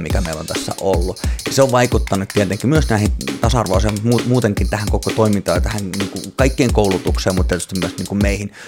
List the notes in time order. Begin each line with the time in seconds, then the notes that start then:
0.10 kick, crash, tambourine
0.25 finger snap, tambourine
0.33 open hi-hat
0.48 closed hi-hat, tambourine
0.56 snare
0.71 closed hi-hat, tambourine
0.78 open hi-hat
0.93 kick, closed hi-hat, tambourine
1.01 tambourine
1.16 tambourine
1.24 kick, open hi-hat
1.39 closed hi-hat, tambourine
1.47 snare, tambourine
1.62 closed hi-hat, tambourine
1.69 open hi-hat
1.84 closed hi-hat, tambourine
1.92 kick, tambourine
2.07 finger snap, tambourine
2.15 open hi-hat
2.30 finger snap, closed hi-hat, tambourine
2.37 snare, tambourine
2.53 closed hi-hat, tambourine
2.60 open hi-hat
2.75 kick, closed hi-hat, tambourine
2.83 tambourine
2.98 tambourine
3.06 kick, open hi-hat
3.21 closed hi-hat, tambourine
3.28 snare, tambourine
3.43 kick, closed hi-hat, tambourine
3.51 finger snap, open hi-hat
3.66 closed hi-hat, tambourine
3.74 kick, tambourine
3.89 finger snap, tambourine
3.96 open hi-hat
4.12 closed hi-hat, tambourine
4.19 snare
4.34 closed hi-hat, tambourine
4.42 open hi-hat
4.57 kick, closed hi-hat, tambourine
4.65 tambourine
4.80 tambourine
4.87 kick, open hi-hat
5.03 closed hi-hat, tambourine
5.10 snare
5.25 closed hi-hat, tambourine
5.33 open hi-hat
5.48 closed hi-hat, tambourine
5.56 kick
5.71 finger snap, tambourine
5.78 open hi-hat
5.94 finger snap, closed hi-hat, tambourine
6.01 snare
6.16 closed hi-hat, tambourine
6.24 open hi-hat
6.39 kick, closed hi-hat, tambourine
6.47 tambourine
6.62 tambourine
6.69 kick, open hi-hat
6.84 closed hi-hat, tambourine
6.92 snare
7.07 kick, closed hi-hat, tambourine
7.15 finger snap, open hi-hat
7.30 closed hi-hat, tambourine
7.37 kick
7.53 finger snap, tambourine
7.60 open hi-hat
7.75 closed hi-hat, tambourine
7.83 snare, tambourine
7.98 closed hi-hat, tambourine
8.06 open hi-hat
8.21 kick, closed hi-hat, tambourine
8.28 tambourine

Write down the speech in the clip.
mikä meillä on tässä ollut. Ja se on vaikuttanut tietenkin myös näihin tasa-arvoasioihin, muutenkin tähän koko toimintaan ja tähän niin kuin kaikkien koulutukseen, mutta tietysti myös niin kuin meihin.